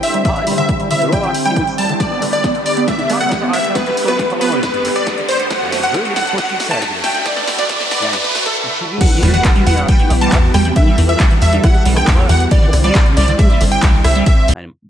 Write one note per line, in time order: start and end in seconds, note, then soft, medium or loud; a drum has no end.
0.00 8.97 D3 medium
0.00 5.47 G3 medium
0.00 1.97 C4 medium
0.00 1.97 E4 medium
0.00 1.97 C5 medium
0.00 0.18 E5 medium
0.00 open hi-hat loud
0.00 riser medium
0.14 0.23 G3 medium
0.14 closed hi-hat soft
0.25 0.29 D3 medium
0.25 0.47 E5 loud
0.25 kick loud
0.25 closed hi-hat medium
0.36 closed hi-hat soft
0.47 0.56 G3 medium
0.47 open hi-hat loud
0.58 0.61 D3 medium
0.58 0.80 E5 medium
0.58 0.80 E5 loud
0.58 closed hi-hat soft
0.69 kick loud
0.69 closed hi-hat medium
0.80 0.89 G3 medium
0.80 closed hi-hat soft
0.91 0.94 D3 medium
0.91 1.05 E5 medium
0.91 open hi-hat loud
1.02 closed hi-hat soft
1.12 1.22 G3 medium
1.12 1.35 G5 medium
1.12 1.35 G5 loud
1.12 kick loud
1.12 closed hi-hat medium
1.24 1.27 D3 medium
1.24 closed hi-hat soft
1.34 open hi-hat loud
1.45 1.54 G3 medium
1.45 1.68 G5 medium
1.45 1.68 G5 loud
1.45 closed hi-hat soft
1.56 1.60 D3 medium
1.56 kick loud
1.56 closed hi-hat medium
1.67 closed hi-hat soft
1.78 1.87 G3 medium
1.78 1.93 A5 medium
1.78 open hi-hat loud
1.89 1.93 D3 medium
1.89 closed hi-hat soft
2.00 5.47 B3 medium
2.00 5.47 G4 medium
2.00 5.47 B4 medium
2.00 2.22 D5 loud
2.00 kick loud
2.00 snare soft
2.00 closed hi-hat medium
2.11 2.20 B3 medium
2.22 2.26 D3 medium
2.22 open hi-hat loud
2.33 2.55 D5 medium
2.33 2.55 D5 loud
2.33 closed hi-hat medium
2.44 2.53 B3 medium
2.44 kick loud
2.44 snare soft
2.44 closed hi-hat medium
2.55 2.58 D3 medium
2.55 closed hi-hat soft
2.66 2.81 D5 medium
2.66 open hi-hat loud
2.77 2.86 B3 medium
2.77 closed hi-hat medium
2.88 2.91 D3 medium
2.88 3.10 E5 medium
2.88 3.10 E5 loud
2.88 kick loud
2.88 snare medium
2.88 closed hi-hat medium
2.99 closed hi-hat soft
3.10 3.19 B3 medium
3.10 open hi-hat loud
3.21 3.24 D3 medium
3.21 3.43 F#5 loud
3.21 closed hi-hat soft
3.32 kick loud
3.32 snare medium
3.32 closed hi-hat medium
3.43 3.51 B3 medium
3.53 3.57 D3 medium
3.53 3.68 E5 medium
3.53 3.68 E5 loud
3.53 open hi-hat loud
3.64 closed hi-hat medium
3.75 3.84 B3 medium
3.75 3.97 B4 loud
3.75 3.98 B4 loud
3.75 kick loud
3.75 snare medium
3.75 closed hi-hat medium
3.86 3.90 D3 medium
3.86 closed hi-hat soft
3.97 open hi-hat loud
4.08 4.17 B3 medium
4.08 4.30 B4 medium
4.08 4.30 B4 loud
4.08 closed hi-hat medium
4.19 4.23 D3 medium
4.19 kick loud
4.19 snare medium
4.19 closed hi-hat medium
4.30 closed hi-hat soft
4.41 4.50 B3 medium
4.41 4.56 B4 medium
4.41 open hi-hat loud
4.52 4.56 D3 medium
4.52 closed hi-hat medium
4.63 4.85 B4 loud
4.63 kick loud
4.63 snare medium
4.63 closed hi-hat medium
4.74 4.83 B3 medium
4.74 closed hi-hat soft
4.85 4.88 D3 medium
4.85 open hi-hat loud
4.96 5.18 D5 loud
4.96 closed hi-hat medium
5.07 5.16 B3 medium
5.07 kick loud
5.07 snare medium
5.07 closed hi-hat medium
5.18 5.21 D3 medium
5.18 closed hi-hat soft
5.29 5.43 C5 medium
5.29 open hi-hat loud
5.40 5.49 B3 medium
5.40 closed hi-hat medium
5.50 5.54 D3 medium
5.50 8.97 F#3 medium
5.50 8.97 A3 medium
5.50 8.97 F#4 medium
5.50 7.24 A4 medium
5.50 5.73 F#5 loud
5.50 kick loud
5.50 snare medium
5.50 closed hi-hat medium
5.72 5.81 A3 medium
5.72 snare medium
5.72 open hi-hat loud
5.83 5.87 D3 medium
5.83 6.06 F#5 medium
5.83 6.06 F#5 loud
5.83 closed hi-hat medium
5.94 kick loud
5.94 snare medium
5.94 closed hi-hat medium
6.05 6.14 A3 medium
6.05 closed hi-hat soft
6.16 6.20 D3 medium
6.16 6.31 F#5 medium
6.16 snare medium
6.16 open hi-hat loud
6.27 closed hi-hat medium
6.38 6.47 A3 medium
6.38 6.60 F#5 medium
6.38 6.60 F#5 loud
6.38 kick loud
6.38 snare medium
6.38 closed hi-hat medium
6.49 6.53 D3 medium
6.49 closed hi-hat soft
6.60 snare medium
6.60 open hi-hat loud
6.71 6.80 A3 medium
6.71 6.93 A5 loud
6.71 closed hi-hat medium
6.82 6.85 D3 medium
6.82 kick loud
6.82 snare medium
6.82 closed hi-hat medium
7.04 7.13 A3 medium
7.04 7.19 G5 medium
7.04 snare medium
7.04 open hi-hat loud
7.15 7.18 D3 medium
7.15 closed hi-hat medium
7.26 8.99 B4 medium
7.26 7.48 D5 loud
7.26 kick loud
7.26 snare loud
7.26 closed hi-hat medium
7.37 7.46 A3 medium
7.37 snare medium
7.48 7.51 D3 medium
7.48 snare loud
7.48 open hi-hat loud
7.58 7.81 D5 loud
7.58 7.81 D5 medium
7.58 snare medium
7.58 closed hi-hat medium
7.69 7.78 A3 medium
7.69 kick loud
7.69 snare medium
7.69 closed hi-hat medium
7.80 7.84 D3 medium
7.80 snare medium
7.80 closed hi-hat soft
7.91 8.06 D5 medium
7.91 snare loud
7.91 open hi-hat loud
8.02 8.11 A3 medium
8.02 snare medium
8.02 closed hi-hat medium
8.13 8.17 D3 medium
8.13 8.35 B4 medium
8.13 8.35 B4 loud
8.13 kick loud
8.13 snare loud
8.13 closed hi-hat medium
8.13 swell medium
8.24 snare medium
8.24 closed hi-hat soft
8.35 8.44 A3 medium
8.35 snare loud
8.35 open hi-hat loud
8.46 8.50 D3 medium
8.46 8.57 A4 loud
8.46 snare medium
8.46 closed hi-hat medium
9.01 12.48 E3 medium
9.01 9.04 E3 medium
9.01 14.54 G3 medium
9.01 12.48 B3 medium
9.01 12.48 F#4 medium
9.01 10.74 B4 medium
9.01 9.23 F#5 loud
9.01 kick loud
9.01 closed hi-hat medium
9.01 crash loud
9.01 ride medium
9.01 impact medium
9.23 9.40 E2 medium
9.23 9.32 G3 medium
9.23 cross-stick medium
9.23 open hi-hat loud
9.34 9.37 E3 medium
9.34 9.56 F#5 loud
9.34 9.56 F#5 medium
9.34 closed hi-hat medium
9.45 kick loud
9.45 clap loud
9.45 closed hi-hat medium
9.45 ride medium
9.56 9.65 G3 medium
9.56 closed hi-hat soft
9.66 9.84 E2 medium
9.66 9.70 E3 medium
9.66 9.81 F#5 medium
9.66 open hi-hat loud
9.78 closed hi-hat medium
9.88 9.97 G3 medium
9.88 10.11 G5 loud
9.88 kick loud
9.88 closed hi-hat medium
9.88 ride medium
9.99 10.03 E3 medium
9.99 closed hi-hat soft
10.10 10.28 B1 medium
10.10 open hi-hat loud
10.21 10.30 G3 medium
10.21 10.43 A5 loud
10.21 10.44 A5 loud
10.21 closed hi-hat medium
10.32 10.50 E2 medium
10.32 10.36 E3 medium
10.32 kick loud
10.32 clap loud
10.32 closed hi-hat medium
10.32 ride medium
10.54 10.72 E2 medium
10.54 10.63 G3 medium
10.54 10.69 G5 medium
10.54 10.69 G5 loud
10.54 cross-stick medium
10.54 open hi-hat loud
10.65 10.69 E3 medium
10.65 closed hi-hat medium
10.76 12.50 A4 medium
10.76 10.98 E5 loud
10.76 kick loud
10.76 closed hi-hat medium
10.76 ride medium
10.87 10.96 G3 medium
10.98 11.15 E2 loud
10.98 11.02 E3 medium
10.98 open hi-hat loud
11.09 11.31 E5 loud
11.09 11.31 E5 medium
11.09 closed hi-hat medium
11.20 11.29 G3 medium
11.20 kick loud
11.20 clap loud
11.20 closed hi-hat medium
11.20 ride medium
11.31 11.34 E3 medium
11.31 closed hi-hat soft
11.42 11.59 E2 medium
11.42 11.57 E5 medium
11.42 open hi-hat loud
11.53 11.62 G3 medium
11.53 closed hi-hat medium
11.64 11.67 E3 medium
11.64 11.86 F#5 loud
11.64 11.86 F#5 medium
11.64 kick loud
11.64 cross-stick medium
11.64 closed hi-hat medium
11.64 ride medium
11.75 closed hi-hat soft
11.86 12.03 B1 medium
11.86 11.94 G3 medium
11.86 open hi-hat loud
11.96 12.00 E3 medium
11.96 12.19 G5 loud
11.96 12.19 G5 medium
11.96 cross-stick medium
11.96 closed hi-hat medium
12.07 12.25 E2 medium
12.07 kick loud
12.07 clap loud
12.07 open hi-hat medium
12.07 ride medium
12.18 12.27 G3 medium
12.18 cross-stick medium
12.29 12.47 E2 loud
12.29 12.33 E3 medium
12.29 12.44 F#5 medium
12.29 open hi-hat loud
12.40 closed hi-hat medium
12.51 14.54 D3 medium
12.51 12.60 G3 medium
12.51 14.54 C4 medium
12.51 14.54 E4 medium
12.51 14.54 C5 medium
12.51 12.73 D5 loud
12.51 kick loud
12.51 closed hi-hat medium
12.51 ride medium
12.62 12.66 D3 medium
12.73 12.90 C2 loud
12.73 cross-stick medium
12.73 open hi-hat loud
12.84 12.93 G3 medium
12.84 13.06 D5 loud
12.84 closed hi-hat medium
12.95 12.99 D3 medium
12.95 kick loud
12.95 clap loud
12.95 closed hi-hat medium
12.95 ride medium
13.06 closed hi-hat soft
13.17 13.34 C2 medium
13.17 13.26 G3 medium
13.17 13.32 D5 medium
13.17 open hi-hat loud
13.28 13.31 D3 medium
13.28 closed hi-hat medium
13.39 13.61 E5 loud
13.39 kick loud
13.39 closed hi-hat medium
13.39 ride medium
13.50 13.59 G3 medium
13.50 closed hi-hat soft
13.61 13.78 G1 medium
13.61 13.64 D3 medium
13.61 open hi-hat loud
13.72 13.94 G5 loud
13.72 13.94 G5 medium
13.72 closed hi-hat medium
13.83 14.00 C2 medium
13.83 13.92 G3 medium
13.83 kick loud
13.83 clap loud
13.83 closed hi-hat medium
13.83 ride medium
13.94 13.97 D3 medium
14.04 14.22 C2 medium
14.04 14.19 E5 medium
14.04 cross-stick medium
14.04 open hi-hat loud
14.15 14.24 G3 medium
14.15 closed hi-hat medium
14.26 14.30 D3 medium
14.26 14.49 E5 loud
14.26 kick loud
14.26 closed hi-hat medium
14.26 ride medium
14.48 14.54 C2 medium
14.48 14.54 G3 medium
14.48 open hi-hat loud